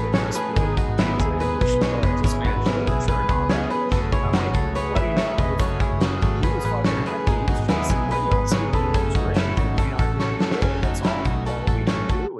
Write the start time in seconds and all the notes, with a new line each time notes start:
Already playing: A1 F#3 A3 C#4 G#4 A4 B4
0.12 F#2 C#3 F#3 A3 C#4 G#4 A4 C#5, snare, closed hi-hat
0.35 F#3 A3 C#4 G#4 B4, closed hi-hat
0.56 G#1 G#2 D#3 G#3 B3 D#4 G#4, kick, closed hi-hat
0.77 G#3 B3 D#4 F#4 G#4, kick, closed hi-hat
0.88 G#1
0.97 G#2 D#3 G#3 B3 D#4 E4 G#4, snare, closed hi-hat
1.18 D#2 G#3 B3 D#4 E4 G#4, kick, closed hi-hat
1.38 G#3 B3 D#4 G#4 B4, closed hi-hat
1.60 B1 G#3 B3 D#4 G#4 B4, kick, closed hi-hat
1.81 G#2 D#3 G#3 B3 D#4 G#4 C#5 D#5, snare, closed hi-hat
2.03 F#1 G#3 B3 D#4 G#4 B4, kick, closed hi-hat
2.23 G#1 G#2 C#3 E3 B3 C#4 E4 G#4 C#5, kick, closed hi-hat
2.44 E3 B3 C#4 D#4 F#4 G#4 B4, kick, closed hi-hat
2.56 G#1
2.64 G#2 C#3 E3 B3 C#4 E4 G#4, snare, closed hi-hat
2.86 B1 E3 B3 C#4 E4 G#4, kick, closed hi-hat
3.07 E3 B3 C#4 G#4 B4, kick, closed hi-hat
3.28 C#2 E3 B3 C#4 G#4 B4, kick, closed hi-hat
3.49 G#2 C#3 E3 B3 C#4 G#4 C#5, snare, closed hi-hat
3.70 E3 B3 C#4 G#4 B4, closed hi-hat
3.92 F#1 F#2 C#3 F#3 A3 C#4 F#4 G#4 A4, kick, closed hi-hat
4.13 F#3 A3 C#4 E4 G#4 C#5, kick, closed hi-hat
4.24 F#1
4.33 F#2 C#3 F#3 A3 C#4 F#4 G#4, snare, closed hi-hat
4.53 C#2 F#3 A3 C#4 F#4 G#4 A4, kick, closed hi-hat
4.75 F#3 A3 C#4 G#4 B4 C#5, closed hi-hat
4.95 A1 F#3 A3 C#4 G#4 B4 E5, kick, closed hi-hat
5.17 F#2 C#3 F#3 A3 C#4 G#4 A4 C#5, snare, closed hi-hat
5.38 E1 F#3 A3 C#4 G#4 B4 D#5, kick, closed hi-hat
5.59 F#1 F#2 C#3 F#3 A3 C#4 F#4 G#4 A4 C#5, kick, closed hi-hat
5.80 F#3 A3 C#4 E4 G#4, kick, closed hi-hat
5.91 F#1
6.00 F#2 C#3 F#3 A3 C#4 F#4 G#4, snare, closed hi-hat
6.21 G#1 F#3 A3 C#4 F#4 G#4 A4, kick, snare, closed hi-hat
6.42 F#3 A3 C#4 G#4 B4, kick, closed hi-hat
6.64 A1 F#3 A3 C#4 G#4 B4, closed hi-hat
6.84 F#2 C#3 F#3 A3 C#4 G#4 A4 C#5, snare, closed hi-hat
7.05 F#3 A3 C#4 G#4 B4, closed hi-hat
7.27 G#1 G#2 D#3 G#3 B3 D#4 G#4, kick, closed hi-hat
7.48 B3 D#4 F#4 G#4, kick, closed hi-hat
7.52 G#3
7.58 G#1
7.68 D#2 G#2 D#3 G#3 B3 D#4 E4 G#4, snare, closed hi-hat
7.88 B1 G#3 B3 D#4 E4 G#4, kick, snare, closed hi-hat
8.09 G#3 B3 D#4 G#4 B4, closed hi-hat
8.30 G#1 G#3 B3 D#4 G#4 B4, kick, closed hi-hat
8.50 G#2 D#3 G#3 B3 D#4 G#4 C#5, snare, closed hi-hat
8.55 G#4
8.72 E1 G#3 B3 D#4 G#4 A4 B4, kick, closed hi-hat
8.94 F#1 F#2 C#3 F#3 A3 C#4 G#4 A4, kick, closed hi-hat
9.14 F#3 A3 C#4 D#4 F#4 A4, kick, closed hi-hat
9.26 F#1
9.34 F#2 C#3 F#3 A3 C#4 E4 A4, snare, closed hi-hat
9.55 G#1 F#3 A3 C#4 D#4 F#4 A4, kick, closed hi-hat
9.76 F#3 A3 C#4 F#4 A4, kick, closed hi-hat
9.98 A1 F#3 A3 C#4 F#4 A4, kick, closed hi-hat
10.20 F#2 C#3 F#3 A3 C#4 A4 C#5, snare
10.39 F#3 A3 C#4 F#4 A4, snare
10.51 snare
10.61 F#1 F#2 C#3 F#3 A3 C#4 G#4 A4, kick, crash
10.82 F#3 A3 C#4 D#4 F#4 A4, kick, closed hi-hat
11.03 F#2 C#3 F#3 A3 C#4 E4 A4, snare, closed hi-hat
11.25 B1 F#3 A3 C#4 D#4 F#4 A4, kick, closed hi-hat
11.45 F#3 A3 C#4 F#4 A4, closed hi-hat
11.66 A1 F#3 A3 C#4 F#4 A4, kick, closed hi-hat
11.87 F#2 C#3 F#3 A3 C#4 A4 C#5, snare, closed hi-hat
12.09 F#3 A3 C#4 F#4 A4, kick, closed hi-hat